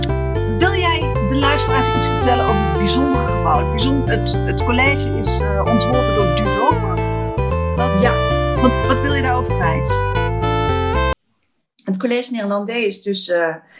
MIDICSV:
0, 0, Header, 1, 4, 480
1, 0, Start_track
1, 0, Tempo, 529568
1, 566, Time_signature, 4, 2, 24, 8
1, 10086, End_track
2, 0, Start_track
2, 0, Title_t, "Trumpet"
2, 0, Program_c, 0, 56
2, 1287, Note_on_c, 0, 69, 87
2, 1510, Note_off_c, 0, 69, 0
2, 1529, Note_on_c, 0, 69, 106
2, 2008, Note_on_c, 0, 67, 102
2, 2022, Note_off_c, 0, 69, 0
2, 2495, Note_on_c, 0, 65, 84
2, 2509, Note_off_c, 0, 67, 0
2, 3452, Note_off_c, 0, 65, 0
2, 5134, Note_on_c, 0, 74, 87
2, 5355, Note_off_c, 0, 74, 0
2, 5377, Note_on_c, 0, 74, 102
2, 5820, Note_off_c, 0, 74, 0
2, 5853, Note_on_c, 0, 72, 80
2, 6297, Note_off_c, 0, 72, 0
2, 7055, Note_on_c, 0, 74, 85
2, 7275, Note_off_c, 0, 74, 0
2, 7294, Note_on_c, 0, 74, 105
2, 7761, Note_on_c, 0, 72, 86
2, 7775, Note_off_c, 0, 74, 0
2, 8244, Note_off_c, 0, 72, 0
2, 8963, Note_on_c, 0, 71, 81
2, 9187, Note_off_c, 0, 71, 0
2, 9198, Note_on_c, 0, 71, 85
2, 9308, Note_off_c, 0, 71, 0
2, 9445, Note_on_c, 0, 69, 91
2, 9916, Note_on_c, 0, 72, 100
2, 9930, Note_off_c, 0, 69, 0
2, 10086, Note_off_c, 0, 72, 0
2, 10086, End_track
3, 0, Start_track
3, 0, Title_t, "Clean electric guitar"
3, 0, Program_c, 1, 27
3, 82, Note_on_c, 1, 67, 74
3, 87, Note_on_c, 1, 64, 59
3, 317, Note_off_c, 1, 67, 0
3, 321, Note_on_c, 1, 69, 82
3, 326, Note_off_c, 1, 64, 0
3, 330, Note_on_c, 1, 65, 59
3, 551, Note_off_c, 1, 69, 0
3, 559, Note_off_c, 1, 65, 0
3, 562, Note_on_c, 1, 69, 91
3, 570, Note_on_c, 1, 65, 71
3, 903, Note_off_c, 1, 69, 0
3, 907, Note_off_c, 1, 65, 0
3, 921, Note_on_c, 1, 71, 77
3, 928, Note_on_c, 1, 67, 62
3, 1043, Note_off_c, 1, 71, 0
3, 1046, Note_on_c, 1, 72, 81
3, 1047, Note_off_c, 1, 67, 0
3, 1051, Note_on_c, 1, 69, 60
3, 1281, Note_off_c, 1, 72, 0
3, 1285, Note_on_c, 1, 71, 76
3, 1288, Note_off_c, 1, 69, 0
3, 1291, Note_on_c, 1, 67, 59
3, 1517, Note_off_c, 1, 71, 0
3, 1520, Note_on_c, 1, 69, 62
3, 1526, Note_off_c, 1, 67, 0
3, 1530, Note_on_c, 1, 65, 49
3, 1751, Note_off_c, 1, 65, 0
3, 1762, Note_on_c, 1, 65, 68
3, 1764, Note_off_c, 1, 69, 0
3, 1769, Note_on_c, 1, 62, 50
3, 2001, Note_off_c, 1, 65, 0
3, 2005, Note_on_c, 1, 67, 78
3, 2009, Note_off_c, 1, 62, 0
3, 2013, Note_on_c, 1, 60, 63
3, 2246, Note_off_c, 1, 67, 0
3, 2250, Note_off_c, 1, 60, 0
3, 2250, Note_on_c, 1, 69, 77
3, 2259, Note_on_c, 1, 65, 64
3, 2482, Note_off_c, 1, 69, 0
3, 2490, Note_off_c, 1, 65, 0
3, 2493, Note_on_c, 1, 69, 100
3, 2501, Note_on_c, 1, 65, 74
3, 2829, Note_off_c, 1, 69, 0
3, 2834, Note_off_c, 1, 65, 0
3, 2849, Note_on_c, 1, 71, 78
3, 2856, Note_on_c, 1, 67, 59
3, 2968, Note_off_c, 1, 71, 0
3, 2972, Note_off_c, 1, 67, 0
3, 2972, Note_on_c, 1, 72, 78
3, 2979, Note_on_c, 1, 69, 65
3, 3210, Note_off_c, 1, 72, 0
3, 3214, Note_off_c, 1, 69, 0
3, 3215, Note_on_c, 1, 71, 76
3, 3223, Note_on_c, 1, 67, 57
3, 3449, Note_off_c, 1, 67, 0
3, 3452, Note_off_c, 1, 71, 0
3, 3453, Note_on_c, 1, 69, 70
3, 3460, Note_on_c, 1, 65, 54
3, 3681, Note_off_c, 1, 65, 0
3, 3688, Note_off_c, 1, 69, 0
3, 3691, Note_on_c, 1, 65, 68
3, 3698, Note_on_c, 1, 62, 53
3, 3929, Note_off_c, 1, 65, 0
3, 3930, Note_off_c, 1, 62, 0
3, 3933, Note_on_c, 1, 67, 77
3, 3941, Note_on_c, 1, 62, 54
3, 4171, Note_off_c, 1, 67, 0
3, 4172, Note_on_c, 1, 69, 78
3, 4175, Note_off_c, 1, 62, 0
3, 4178, Note_on_c, 1, 65, 57
3, 4408, Note_off_c, 1, 65, 0
3, 4411, Note_off_c, 1, 69, 0
3, 4411, Note_on_c, 1, 67, 87
3, 4417, Note_on_c, 1, 62, 71
3, 4749, Note_off_c, 1, 67, 0
3, 4752, Note_off_c, 1, 62, 0
3, 4776, Note_on_c, 1, 69, 81
3, 4783, Note_on_c, 1, 65, 63
3, 4892, Note_off_c, 1, 69, 0
3, 4896, Note_off_c, 1, 65, 0
3, 4896, Note_on_c, 1, 71, 84
3, 4902, Note_on_c, 1, 67, 61
3, 5127, Note_off_c, 1, 71, 0
3, 5131, Note_on_c, 1, 69, 72
3, 5134, Note_off_c, 1, 67, 0
3, 5138, Note_on_c, 1, 65, 60
3, 5370, Note_off_c, 1, 65, 0
3, 5370, Note_off_c, 1, 69, 0
3, 5373, Note_on_c, 1, 67, 70
3, 5379, Note_on_c, 1, 62, 50
3, 5610, Note_off_c, 1, 62, 0
3, 5610, Note_off_c, 1, 67, 0
3, 5613, Note_on_c, 1, 65, 64
3, 5621, Note_on_c, 1, 62, 50
3, 5842, Note_off_c, 1, 65, 0
3, 5843, Note_off_c, 1, 62, 0
3, 5846, Note_on_c, 1, 67, 77
3, 5854, Note_on_c, 1, 62, 65
3, 6084, Note_on_c, 1, 69, 79
3, 6088, Note_off_c, 1, 67, 0
3, 6092, Note_off_c, 1, 62, 0
3, 6092, Note_on_c, 1, 64, 66
3, 6310, Note_off_c, 1, 69, 0
3, 6319, Note_off_c, 1, 64, 0
3, 6321, Note_on_c, 1, 69, 94
3, 6330, Note_on_c, 1, 64, 70
3, 6663, Note_off_c, 1, 69, 0
3, 6668, Note_off_c, 1, 64, 0
3, 6690, Note_on_c, 1, 71, 76
3, 6698, Note_on_c, 1, 67, 57
3, 6807, Note_off_c, 1, 71, 0
3, 6811, Note_on_c, 1, 72, 89
3, 6813, Note_off_c, 1, 67, 0
3, 6820, Note_on_c, 1, 69, 68
3, 7046, Note_off_c, 1, 72, 0
3, 7049, Note_on_c, 1, 71, 71
3, 7051, Note_off_c, 1, 69, 0
3, 7055, Note_on_c, 1, 67, 54
3, 7282, Note_off_c, 1, 67, 0
3, 7286, Note_on_c, 1, 69, 68
3, 7289, Note_off_c, 1, 71, 0
3, 7293, Note_on_c, 1, 64, 52
3, 7525, Note_off_c, 1, 69, 0
3, 7529, Note_on_c, 1, 65, 74
3, 7531, Note_off_c, 1, 64, 0
3, 7536, Note_on_c, 1, 62, 49
3, 7765, Note_off_c, 1, 65, 0
3, 7769, Note_on_c, 1, 67, 76
3, 7772, Note_off_c, 1, 62, 0
3, 7777, Note_on_c, 1, 64, 61
3, 8004, Note_off_c, 1, 67, 0
3, 8008, Note_on_c, 1, 69, 81
3, 8012, Note_off_c, 1, 64, 0
3, 8015, Note_on_c, 1, 65, 65
3, 8236, Note_off_c, 1, 69, 0
3, 8246, Note_off_c, 1, 65, 0
3, 8247, Note_on_c, 1, 69, 91
3, 8257, Note_on_c, 1, 65, 70
3, 8585, Note_off_c, 1, 69, 0
3, 8591, Note_off_c, 1, 65, 0
3, 8610, Note_on_c, 1, 71, 77
3, 8616, Note_on_c, 1, 67, 65
3, 8727, Note_off_c, 1, 71, 0
3, 8730, Note_on_c, 1, 72, 81
3, 8732, Note_off_c, 1, 67, 0
3, 8739, Note_on_c, 1, 69, 61
3, 8968, Note_off_c, 1, 72, 0
3, 8973, Note_off_c, 1, 69, 0
3, 8974, Note_on_c, 1, 71, 75
3, 8979, Note_on_c, 1, 67, 59
3, 9207, Note_off_c, 1, 71, 0
3, 9210, Note_on_c, 1, 69, 70
3, 9211, Note_off_c, 1, 67, 0
3, 9214, Note_on_c, 1, 65, 55
3, 9438, Note_off_c, 1, 65, 0
3, 9448, Note_off_c, 1, 69, 0
3, 9449, Note_on_c, 1, 65, 73
3, 9456, Note_on_c, 1, 62, 51
3, 9685, Note_off_c, 1, 65, 0
3, 9689, Note_on_c, 1, 67, 78
3, 9691, Note_off_c, 1, 62, 0
3, 9696, Note_on_c, 1, 60, 59
3, 9925, Note_on_c, 1, 69, 81
3, 9927, Note_off_c, 1, 67, 0
3, 9930, Note_off_c, 1, 60, 0
3, 9932, Note_on_c, 1, 64, 63
3, 10086, Note_off_c, 1, 64, 0
3, 10086, Note_off_c, 1, 69, 0
3, 10086, End_track
4, 0, Start_track
4, 0, Title_t, "Picked electric bass"
4, 0, Program_c, 2, 34
4, 79, Note_on_c, 2, 36, 90
4, 286, Note_off_c, 2, 36, 0
4, 315, Note_on_c, 2, 31, 80
4, 524, Note_off_c, 2, 31, 0
4, 557, Note_on_c, 2, 29, 98
4, 867, Note_off_c, 2, 29, 0
4, 916, Note_on_c, 2, 33, 70
4, 1023, Note_off_c, 2, 33, 0
4, 1038, Note_on_c, 2, 36, 91
4, 1246, Note_off_c, 2, 36, 0
4, 1282, Note_on_c, 2, 31, 86
4, 1488, Note_off_c, 2, 31, 0
4, 1518, Note_on_c, 2, 33, 90
4, 1726, Note_off_c, 2, 33, 0
4, 1764, Note_on_c, 2, 33, 85
4, 1969, Note_off_c, 2, 33, 0
4, 2001, Note_on_c, 2, 29, 89
4, 2208, Note_off_c, 2, 29, 0
4, 2246, Note_on_c, 2, 38, 91
4, 2757, Note_off_c, 2, 38, 0
4, 2848, Note_on_c, 2, 38, 76
4, 2950, Note_off_c, 2, 38, 0
4, 2969, Note_on_c, 2, 33, 78
4, 3173, Note_off_c, 2, 33, 0
4, 3208, Note_on_c, 2, 38, 80
4, 3413, Note_off_c, 2, 38, 0
4, 3445, Note_on_c, 2, 33, 83
4, 3651, Note_off_c, 2, 33, 0
4, 3685, Note_on_c, 2, 35, 80
4, 3891, Note_off_c, 2, 35, 0
4, 3928, Note_on_c, 2, 35, 89
4, 4133, Note_off_c, 2, 35, 0
4, 4165, Note_on_c, 2, 29, 89
4, 4371, Note_off_c, 2, 29, 0
4, 4404, Note_on_c, 2, 31, 97
4, 4712, Note_off_c, 2, 31, 0
4, 4768, Note_on_c, 2, 35, 89
4, 4890, Note_off_c, 2, 35, 0
4, 4890, Note_on_c, 2, 38, 79
4, 5094, Note_off_c, 2, 38, 0
4, 5128, Note_on_c, 2, 33, 82
4, 5333, Note_off_c, 2, 33, 0
4, 5365, Note_on_c, 2, 35, 89
4, 5571, Note_off_c, 2, 35, 0
4, 5608, Note_on_c, 2, 35, 80
4, 5915, Note_off_c, 2, 35, 0
4, 6084, Note_on_c, 2, 33, 99
4, 6596, Note_off_c, 2, 33, 0
4, 6683, Note_on_c, 2, 36, 84
4, 6788, Note_off_c, 2, 36, 0
4, 6806, Note_on_c, 2, 40, 92
4, 7011, Note_off_c, 2, 40, 0
4, 7040, Note_on_c, 2, 40, 84
4, 7248, Note_off_c, 2, 40, 0
4, 7283, Note_on_c, 2, 35, 80
4, 7489, Note_off_c, 2, 35, 0
4, 7523, Note_on_c, 2, 36, 78
4, 7729, Note_off_c, 2, 36, 0
4, 7760, Note_on_c, 2, 36, 100
4, 7967, Note_off_c, 2, 36, 0
4, 8000, Note_on_c, 2, 31, 84
4, 8207, Note_off_c, 2, 31, 0
4, 8238, Note_on_c, 2, 29, 99
4, 8548, Note_off_c, 2, 29, 0
4, 8600, Note_on_c, 2, 33, 83
4, 8705, Note_off_c, 2, 33, 0
4, 8723, Note_on_c, 2, 36, 79
4, 8928, Note_off_c, 2, 36, 0
4, 8959, Note_on_c, 2, 31, 86
4, 9166, Note_off_c, 2, 31, 0
4, 9198, Note_on_c, 2, 33, 87
4, 9405, Note_off_c, 2, 33, 0
4, 9441, Note_on_c, 2, 33, 79
4, 9646, Note_off_c, 2, 33, 0
4, 9676, Note_on_c, 2, 29, 94
4, 9884, Note_off_c, 2, 29, 0
4, 9916, Note_on_c, 2, 36, 96
4, 10086, Note_off_c, 2, 36, 0
4, 10086, End_track
0, 0, End_of_file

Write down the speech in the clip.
wil jij de luisteraars iets vertellen over het bijzondere gebouw? Het, bijzonder, het, het college is uh, ontworpen door Dudok. Wat, ja. Wat, wat, wil je daarover kwijt? Het college Nederlandais is dus uh,